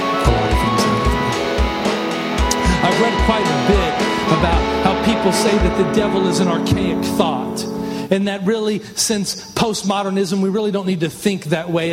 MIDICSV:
0, 0, Header, 1, 4, 480
1, 0, Start_track
1, 0, Key_signature, 3, "minor"
1, 0, Tempo, 537153
1, 228, Time_signature, 4, 2, 24, 8
1, 9021, End_track
2, 0, Start_track
2, 0, Title_t, "Harmonica"
2, 0, Program_c, 0, 22
2, 14, Note_on_c, 0, 73, 83
2, 113, Note_off_c, 0, 73, 0
2, 120, Note_on_c, 0, 76, 82
2, 238, Note_on_c, 0, 78, 94
2, 251, Note_off_c, 0, 76, 0
2, 483, Note_on_c, 0, 83, 103
2, 496, Note_off_c, 0, 78, 0
2, 600, Note_on_c, 0, 85, 91
2, 613, Note_off_c, 0, 83, 0
2, 971, Note_on_c, 0, 83, 86
2, 984, Note_off_c, 0, 85, 0
2, 1188, Note_off_c, 0, 83, 0
2, 2156, Note_on_c, 0, 83, 127
2, 3115, Note_on_c, 0, 78, 96
2, 3129, Note_off_c, 0, 83, 0
2, 3337, Note_off_c, 0, 78, 0
2, 3351, Note_on_c, 0, 71, 56
2, 3351, Note_on_c, 0, 74, 56
2, 3351, Note_on_c, 0, 78, 80
2, 3411, Note_off_c, 0, 71, 0
2, 3414, Note_off_c, 0, 74, 0
2, 3575, Note_on_c, 0, 83, 81
2, 3588, Note_off_c, 0, 78, 0
2, 3806, Note_off_c, 0, 83, 0
2, 3814, Note_on_c, 0, 85, 91
2, 4046, Note_off_c, 0, 85, 0
2, 9021, End_track
3, 0, Start_track
3, 0, Title_t, "Overdriven electric guitar"
3, 0, Program_c, 1, 29
3, 0, Note_on_c, 1, 42, 72
3, 0, Note_on_c, 1, 49, 86
3, 0, Note_on_c, 1, 54, 77
3, 5, Note_on_c, 1, 61, 93
3, 6, Note_on_c, 1, 57, 79
3, 14, Note_on_c, 1, 66, 84
3, 209, Note_off_c, 1, 42, 0
3, 213, Note_off_c, 1, 49, 0
3, 213, Note_on_c, 1, 40, 102
3, 218, Note_off_c, 1, 54, 0
3, 221, Note_off_c, 1, 61, 0
3, 221, Note_on_c, 1, 47, 90
3, 222, Note_off_c, 1, 57, 0
3, 226, Note_off_c, 1, 66, 0
3, 227, Note_on_c, 1, 52, 98
3, 233, Note_on_c, 1, 56, 93
3, 238, Note_on_c, 1, 59, 112
3, 244, Note_on_c, 1, 68, 102
3, 454, Note_off_c, 1, 40, 0
3, 455, Note_off_c, 1, 47, 0
3, 457, Note_on_c, 1, 40, 81
3, 465, Note_off_c, 1, 52, 0
3, 466, Note_on_c, 1, 47, 87
3, 468, Note_on_c, 1, 52, 87
3, 470, Note_off_c, 1, 56, 0
3, 473, Note_off_c, 1, 59, 0
3, 474, Note_on_c, 1, 56, 93
3, 477, Note_on_c, 1, 59, 95
3, 479, Note_off_c, 1, 68, 0
3, 483, Note_on_c, 1, 68, 94
3, 684, Note_off_c, 1, 40, 0
3, 685, Note_off_c, 1, 47, 0
3, 688, Note_on_c, 1, 40, 97
3, 696, Note_off_c, 1, 52, 0
3, 696, Note_off_c, 1, 56, 0
3, 696, Note_on_c, 1, 47, 91
3, 699, Note_on_c, 1, 56, 98
3, 700, Note_on_c, 1, 52, 89
3, 704, Note_off_c, 1, 59, 0
3, 705, Note_off_c, 1, 68, 0
3, 707, Note_on_c, 1, 59, 98
3, 708, Note_on_c, 1, 68, 90
3, 930, Note_off_c, 1, 40, 0
3, 930, Note_off_c, 1, 47, 0
3, 934, Note_on_c, 1, 40, 91
3, 937, Note_off_c, 1, 52, 0
3, 940, Note_on_c, 1, 52, 91
3, 941, Note_off_c, 1, 56, 0
3, 941, Note_on_c, 1, 47, 88
3, 945, Note_on_c, 1, 56, 91
3, 949, Note_off_c, 1, 59, 0
3, 953, Note_on_c, 1, 59, 87
3, 954, Note_off_c, 1, 68, 0
3, 958, Note_on_c, 1, 68, 93
3, 1147, Note_off_c, 1, 40, 0
3, 1154, Note_off_c, 1, 47, 0
3, 1154, Note_off_c, 1, 52, 0
3, 1157, Note_on_c, 1, 40, 95
3, 1158, Note_off_c, 1, 56, 0
3, 1164, Note_on_c, 1, 47, 95
3, 1165, Note_on_c, 1, 52, 91
3, 1166, Note_off_c, 1, 59, 0
3, 1167, Note_off_c, 1, 68, 0
3, 1169, Note_on_c, 1, 56, 97
3, 1177, Note_on_c, 1, 59, 93
3, 1178, Note_on_c, 1, 68, 107
3, 1387, Note_off_c, 1, 40, 0
3, 1395, Note_off_c, 1, 47, 0
3, 1398, Note_on_c, 1, 40, 78
3, 1404, Note_off_c, 1, 52, 0
3, 1405, Note_off_c, 1, 56, 0
3, 1406, Note_on_c, 1, 47, 79
3, 1412, Note_off_c, 1, 59, 0
3, 1415, Note_on_c, 1, 52, 89
3, 1416, Note_on_c, 1, 56, 92
3, 1417, Note_off_c, 1, 68, 0
3, 1423, Note_on_c, 1, 59, 86
3, 1428, Note_on_c, 1, 68, 104
3, 1624, Note_off_c, 1, 40, 0
3, 1634, Note_off_c, 1, 47, 0
3, 1635, Note_on_c, 1, 40, 94
3, 1638, Note_off_c, 1, 52, 0
3, 1641, Note_off_c, 1, 56, 0
3, 1643, Note_off_c, 1, 59, 0
3, 1644, Note_on_c, 1, 47, 87
3, 1649, Note_on_c, 1, 52, 104
3, 1650, Note_off_c, 1, 68, 0
3, 1652, Note_on_c, 1, 56, 96
3, 1654, Note_on_c, 1, 59, 102
3, 1661, Note_on_c, 1, 68, 97
3, 1871, Note_off_c, 1, 40, 0
3, 1877, Note_off_c, 1, 47, 0
3, 1882, Note_off_c, 1, 52, 0
3, 1882, Note_on_c, 1, 40, 74
3, 1888, Note_off_c, 1, 56, 0
3, 1888, Note_on_c, 1, 47, 88
3, 1893, Note_on_c, 1, 52, 76
3, 1896, Note_off_c, 1, 68, 0
3, 1897, Note_off_c, 1, 59, 0
3, 1899, Note_on_c, 1, 56, 73
3, 1906, Note_on_c, 1, 68, 84
3, 1908, Note_on_c, 1, 59, 86
3, 2112, Note_off_c, 1, 40, 0
3, 2115, Note_off_c, 1, 52, 0
3, 2118, Note_off_c, 1, 47, 0
3, 2122, Note_on_c, 1, 40, 91
3, 2125, Note_off_c, 1, 59, 0
3, 2125, Note_on_c, 1, 52, 90
3, 2128, Note_off_c, 1, 56, 0
3, 2128, Note_on_c, 1, 47, 95
3, 2136, Note_on_c, 1, 59, 104
3, 2139, Note_off_c, 1, 68, 0
3, 2139, Note_on_c, 1, 56, 97
3, 2150, Note_on_c, 1, 68, 108
3, 2342, Note_off_c, 1, 40, 0
3, 2352, Note_on_c, 1, 40, 85
3, 2353, Note_off_c, 1, 47, 0
3, 2354, Note_off_c, 1, 52, 0
3, 2364, Note_on_c, 1, 47, 78
3, 2365, Note_off_c, 1, 56, 0
3, 2365, Note_on_c, 1, 52, 91
3, 2366, Note_off_c, 1, 59, 0
3, 2373, Note_off_c, 1, 68, 0
3, 2376, Note_on_c, 1, 56, 81
3, 2377, Note_on_c, 1, 59, 91
3, 2383, Note_on_c, 1, 68, 94
3, 2593, Note_off_c, 1, 40, 0
3, 2601, Note_off_c, 1, 47, 0
3, 2603, Note_on_c, 1, 40, 97
3, 2605, Note_off_c, 1, 52, 0
3, 2612, Note_on_c, 1, 47, 87
3, 2613, Note_off_c, 1, 59, 0
3, 2615, Note_on_c, 1, 52, 82
3, 2616, Note_off_c, 1, 56, 0
3, 2619, Note_off_c, 1, 68, 0
3, 2624, Note_on_c, 1, 59, 102
3, 2626, Note_on_c, 1, 56, 86
3, 2630, Note_on_c, 1, 68, 86
3, 2819, Note_off_c, 1, 40, 0
3, 2830, Note_on_c, 1, 40, 74
3, 2831, Note_off_c, 1, 47, 0
3, 2834, Note_off_c, 1, 52, 0
3, 2839, Note_off_c, 1, 56, 0
3, 2841, Note_off_c, 1, 59, 0
3, 2842, Note_on_c, 1, 47, 79
3, 2845, Note_on_c, 1, 52, 78
3, 2850, Note_off_c, 1, 68, 0
3, 2850, Note_on_c, 1, 56, 89
3, 2852, Note_on_c, 1, 59, 91
3, 2861, Note_on_c, 1, 68, 83
3, 3065, Note_off_c, 1, 40, 0
3, 3072, Note_off_c, 1, 47, 0
3, 3075, Note_on_c, 1, 40, 77
3, 3079, Note_off_c, 1, 52, 0
3, 3082, Note_off_c, 1, 56, 0
3, 3083, Note_on_c, 1, 47, 88
3, 3087, Note_off_c, 1, 59, 0
3, 3090, Note_off_c, 1, 68, 0
3, 3090, Note_on_c, 1, 52, 86
3, 3092, Note_on_c, 1, 56, 86
3, 3098, Note_on_c, 1, 59, 94
3, 3100, Note_on_c, 1, 68, 100
3, 3298, Note_off_c, 1, 40, 0
3, 3298, Note_off_c, 1, 47, 0
3, 3306, Note_off_c, 1, 52, 0
3, 3308, Note_on_c, 1, 40, 81
3, 3309, Note_on_c, 1, 47, 80
3, 3311, Note_off_c, 1, 56, 0
3, 3313, Note_off_c, 1, 59, 0
3, 3317, Note_on_c, 1, 52, 100
3, 3322, Note_off_c, 1, 68, 0
3, 3322, Note_on_c, 1, 56, 83
3, 3323, Note_on_c, 1, 59, 85
3, 3333, Note_on_c, 1, 68, 86
3, 3541, Note_off_c, 1, 40, 0
3, 3546, Note_off_c, 1, 47, 0
3, 3549, Note_off_c, 1, 52, 0
3, 3552, Note_on_c, 1, 40, 99
3, 3554, Note_off_c, 1, 56, 0
3, 3557, Note_on_c, 1, 47, 101
3, 3560, Note_off_c, 1, 59, 0
3, 3560, Note_on_c, 1, 52, 99
3, 3563, Note_off_c, 1, 68, 0
3, 3565, Note_on_c, 1, 56, 84
3, 3571, Note_on_c, 1, 59, 98
3, 3574, Note_on_c, 1, 68, 95
3, 3781, Note_off_c, 1, 40, 0
3, 3790, Note_off_c, 1, 47, 0
3, 3791, Note_on_c, 1, 40, 74
3, 3794, Note_off_c, 1, 52, 0
3, 3797, Note_off_c, 1, 56, 0
3, 3801, Note_on_c, 1, 47, 78
3, 3804, Note_off_c, 1, 68, 0
3, 3805, Note_on_c, 1, 52, 85
3, 3806, Note_off_c, 1, 59, 0
3, 3808, Note_on_c, 1, 56, 84
3, 3815, Note_on_c, 1, 68, 76
3, 3817, Note_on_c, 1, 59, 81
3, 4025, Note_off_c, 1, 40, 0
3, 4029, Note_on_c, 1, 42, 89
3, 4032, Note_off_c, 1, 47, 0
3, 4034, Note_off_c, 1, 52, 0
3, 4035, Note_off_c, 1, 56, 0
3, 4036, Note_on_c, 1, 49, 89
3, 4039, Note_off_c, 1, 68, 0
3, 4040, Note_off_c, 1, 59, 0
3, 4051, Note_on_c, 1, 54, 102
3, 4054, Note_on_c, 1, 57, 99
3, 4062, Note_on_c, 1, 61, 105
3, 4071, Note_on_c, 1, 69, 105
3, 7157, Note_off_c, 1, 42, 0
3, 7164, Note_off_c, 1, 49, 0
3, 7178, Note_off_c, 1, 54, 0
3, 7182, Note_off_c, 1, 57, 0
3, 7189, Note_off_c, 1, 61, 0
3, 7198, Note_off_c, 1, 69, 0
3, 9021, End_track
4, 0, Start_track
4, 0, Title_t, "Drums"
4, 219, Note_on_c, 9, 51, 79
4, 224, Note_on_c, 9, 36, 97
4, 308, Note_off_c, 9, 51, 0
4, 313, Note_off_c, 9, 36, 0
4, 456, Note_on_c, 9, 51, 64
4, 461, Note_on_c, 9, 36, 81
4, 545, Note_off_c, 9, 51, 0
4, 550, Note_off_c, 9, 36, 0
4, 697, Note_on_c, 9, 51, 84
4, 701, Note_on_c, 9, 38, 98
4, 786, Note_off_c, 9, 51, 0
4, 790, Note_off_c, 9, 38, 0
4, 936, Note_on_c, 9, 51, 60
4, 941, Note_on_c, 9, 36, 82
4, 1025, Note_off_c, 9, 51, 0
4, 1030, Note_off_c, 9, 36, 0
4, 1181, Note_on_c, 9, 51, 86
4, 1271, Note_off_c, 9, 51, 0
4, 1412, Note_on_c, 9, 51, 63
4, 1414, Note_on_c, 9, 36, 90
4, 1501, Note_off_c, 9, 51, 0
4, 1504, Note_off_c, 9, 36, 0
4, 1652, Note_on_c, 9, 51, 84
4, 1656, Note_on_c, 9, 38, 89
4, 1741, Note_off_c, 9, 51, 0
4, 1746, Note_off_c, 9, 38, 0
4, 1886, Note_on_c, 9, 51, 65
4, 1975, Note_off_c, 9, 51, 0
4, 2126, Note_on_c, 9, 51, 87
4, 2131, Note_on_c, 9, 36, 95
4, 2216, Note_off_c, 9, 51, 0
4, 2221, Note_off_c, 9, 36, 0
4, 2367, Note_on_c, 9, 51, 67
4, 2370, Note_on_c, 9, 36, 86
4, 2457, Note_off_c, 9, 51, 0
4, 2460, Note_off_c, 9, 36, 0
4, 2604, Note_on_c, 9, 51, 98
4, 2608, Note_on_c, 9, 38, 99
4, 2693, Note_off_c, 9, 51, 0
4, 2698, Note_off_c, 9, 38, 0
4, 2849, Note_on_c, 9, 36, 82
4, 2850, Note_on_c, 9, 51, 59
4, 2938, Note_off_c, 9, 36, 0
4, 2940, Note_off_c, 9, 51, 0
4, 3085, Note_on_c, 9, 51, 95
4, 3175, Note_off_c, 9, 51, 0
4, 3330, Note_on_c, 9, 36, 86
4, 3339, Note_on_c, 9, 51, 74
4, 3419, Note_off_c, 9, 36, 0
4, 3428, Note_off_c, 9, 51, 0
4, 3570, Note_on_c, 9, 51, 86
4, 3574, Note_on_c, 9, 38, 91
4, 3659, Note_off_c, 9, 51, 0
4, 3664, Note_off_c, 9, 38, 0
4, 3817, Note_on_c, 9, 38, 65
4, 3907, Note_off_c, 9, 38, 0
4, 3930, Note_on_c, 9, 43, 73
4, 4019, Note_off_c, 9, 43, 0
4, 4045, Note_on_c, 9, 36, 88
4, 4045, Note_on_c, 9, 49, 79
4, 4134, Note_off_c, 9, 36, 0
4, 4134, Note_off_c, 9, 49, 0
4, 4767, Note_on_c, 9, 38, 54
4, 4857, Note_off_c, 9, 38, 0
4, 4885, Note_on_c, 9, 38, 64
4, 4975, Note_off_c, 9, 38, 0
4, 5007, Note_on_c, 9, 36, 83
4, 5096, Note_off_c, 9, 36, 0
4, 9021, End_track
0, 0, End_of_file